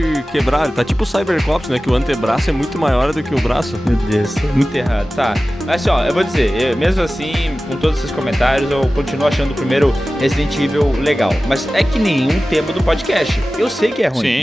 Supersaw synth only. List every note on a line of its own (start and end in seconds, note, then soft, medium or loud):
0.00 0.30 F4 loud
0.40 0.69 G4 medium
1.89 2.28 F4 loud
2.38 2.68 G4 medium
3.87 4.27 G4 loud
4.37 4.66 G#4 loud
5.85 6.25 F4 loud
6.35 6.65 G#4 medium
7.84 8.23 G4 loud
8.33 8.63 G4 loud
9.82 10.22 G4 loud
10.32 10.61 G4 loud
11.80 12.20 D#4 loud
12.30 12.60 F4 loud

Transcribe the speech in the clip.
quebrar. Ele tá tipo o Cybercops, né? Que o antebraço é muito maior do que o braço. Meu Deus, muito errado. Tá, mas assim, ó, eu vou dizer, eu- mesmo assim, com todos esses comentários, eu continuo achando o primeiro Resident Evil legal. Mas é que nem o tema do podcast. Eu sei que é ruim, Sim.